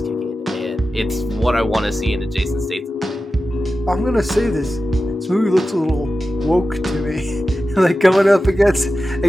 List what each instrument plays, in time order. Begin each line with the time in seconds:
Already playing: vibraphone B3 D#4 F#4 A#4
0.47 snare, clap, closed hi-hat
0.79 sub bass G#1, kick
0.95 vibraphone B3 D#4 F#4 A#4
1.10 closed hi-hat
1.29 snare
1.41 vibraphone B3 D#4 F#4 A#4, kick, closed hi-hat
1.74 sub bass G#1, snare, clap, closed hi-hat
2.06 sub bass G#1, kick
2.37 sub bass A#1, vibraphone C4 C#4 F4 G#4, kick, closed hi-hat
3.02 snare, clap, closed hi-hat
3.34 sub bass A#1, kick
3.51 vibraphone C4 C#4 F4 G#4
3.65 closed hi-hat
3.96 vibraphone C4 C#4 F4 G#4
4.29 sub bass G#1, snare, clap, closed hi-hat
4.60 sub bass G#1, vibraphone B3 D#4 F#4 A#4, snare
4.92 vibraphone B3 D#4 F#4 A#4, kick, closed hi-hat
5.25 closed hi-hat
5.57 snare, clap, closed hi-hat
5.89 sub bass G#1, kick
6.05 vibraphone B3 D#4 F#4 A#4
6.20 closed hi-hat
6.40 snare
6.52 vibraphone B3 D#4 F#4 A#4
6.85 sub bass G#1, snare, clap, closed hi-hat
7.16 sub bass G#1
7.47 sub bass A#1, vibraphone C4 C#4 F4 G#4, kick, closed hi-hat
7.80 closed hi-hat
8.12 snare, clap, closed hi-hat
8.45 sub bass A#1, kick
8.61 vibraphone C4 C#4 F4 G#4
8.76 closed hi-hat
9.07 vibraphone C4 C#4 F4 G#4, closed hi-hat